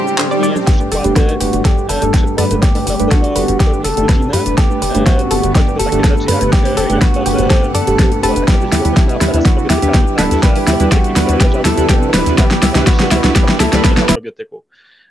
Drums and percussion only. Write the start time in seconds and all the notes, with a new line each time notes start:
0.07 cabasa
0.18 clap, high conga, cabasa
0.32 cabasa
0.43 cabasa
0.56 high conga, low conga, cabasa
0.67 kick, snare, closed hi-hat, cabasa
0.80 cabasa
0.92 open hi-hat, cabasa
1.04 closed hi-hat, cabasa
1.16 kick, snare, closed hi-hat, cabasa
1.29 closed hi-hat, cabasa
1.41 open hi-hat, cabasa
1.53 closed hi-hat, cabasa
1.65 kick, snare, closed hi-hat, cabasa
1.78 cabasa
1.89 open hi-hat, cabasa
2.02 closed hi-hat, cabasa
2.14 kick, snare, closed hi-hat, cabasa
2.27 cabasa
2.38 open hi-hat, cabasa
2.51 closed hi-hat, cabasa
2.63 kick, snare, closed hi-hat, cabasa
2.75 open hi-hat, cabasa
2.87 open hi-hat, cabasa
3.00 closed hi-hat, cabasa
3.11 kick, snare, closed hi-hat, cabasa
3.24 closed hi-hat, cabasa
3.36 open hi-hat, cabasa
3.48 closed hi-hat, cabasa
3.60 kick, snare, closed hi-hat, cabasa
3.73 cabasa
3.84 open hi-hat, cabasa
3.97 closed hi-hat, cabasa
4.09 kick, snare, closed hi-hat, cabasa
4.22 cabasa
4.33 open hi-hat, cabasa
4.46 closed hi-hat, cabasa
4.58 kick, snare, closed hi-hat, cabasa
4.71 cabasa
4.82 open hi-hat, cabasa
4.95 closed hi-hat, cabasa
5.06 kick, snare, closed hi-hat, cabasa
5.19 closed hi-hat, cabasa
5.31 open hi-hat, cabasa
5.43 closed hi-hat, cabasa
5.55 kick, snare, closed hi-hat, cabasa
5.68 cabasa
5.80 open hi-hat, cabasa
5.92 closed hi-hat, cabasa
6.04 kick, snare, closed hi-hat, cabasa
6.17 cabasa
6.28 open hi-hat, cabasa
6.41 closed hi-hat, cabasa
6.53 kick, snare, closed hi-hat, cabasa
6.65 open hi-hat, cabasa
6.77 open hi-hat, cabasa
6.90 closed hi-hat, cabasa
7.01 kick, snare, closed hi-hat, cabasa
7.14 closed hi-hat, cabasa
7.26 open hi-hat, cabasa
7.38 closed hi-hat, cabasa
7.50 kick, snare, closed hi-hat, cabasa
7.63 cabasa
7.75 open hi-hat, cabasa
7.87 closed hi-hat, cabasa
7.99 kick, snare, closed hi-hat, cabasa
8.12 closed hi-hat, cabasa
8.23 open hi-hat, cabasa
8.36 closed hi-hat, cabasa
8.48 kick, snare, closed hi-hat, cabasa
8.61 cabasa
8.72 snare, open hi-hat, cabasa
8.85 closed hi-hat, cabasa
8.97 kick, snare, closed hi-hat, cabasa
9.09 closed hi-hat, cabasa
9.21 snare, open hi-hat, cabasa
9.34 closed hi-hat, cabasa
9.45 kick, snare, closed hi-hat, cabasa
9.59 cabasa
9.70 snare, open hi-hat, cabasa
9.82 closed hi-hat, cabasa
9.94 kick, snare, closed hi-hat, cabasa
10.07 cabasa
10.19 snare, open hi-hat, cabasa
10.31 closed hi-hat, cabasa
10.43 kick, snare, closed hi-hat, cabasa
10.56 open hi-hat, cabasa
10.67 snare, open hi-hat, cabasa
10.80 closed hi-hat, cabasa
10.92 kick, snare, closed hi-hat, cabasa
11.04 closed hi-hat, cabasa
11.16 snare, open hi-hat, cabasa
11.29 closed hi-hat, cabasa
11.40 kick, snare, closed hi-hat, cabasa
11.54 cabasa
11.65 snare, open hi-hat, cabasa
11.78 closed hi-hat, cabasa
11.89 kick, snare, closed hi-hat, cabasa
12.02 cabasa
12.14 snare, open hi-hat, cabasa
12.26 closed hi-hat, cabasa
12.38 kick, snare, closed hi-hat, cabasa
12.51 snare, cabasa
12.62 snare, open hi-hat, cabasa
12.75 snare, closed hi-hat, cabasa
12.87 kick, snare, closed hi-hat, cabasa
12.99 snare, closed hi-hat, cabasa
13.11 snare, open hi-hat, cabasa
13.24 snare, closed hi-hat, cabasa
13.36 kick, snare, closed hi-hat, cabasa
13.48 snare, cabasa
13.60 snare, open hi-hat, cabasa
13.73 snare, closed hi-hat, cabasa
13.84 kick, snare, closed hi-hat, cabasa
13.97 snare, cabasa
14.09 snare, open hi-hat, cabasa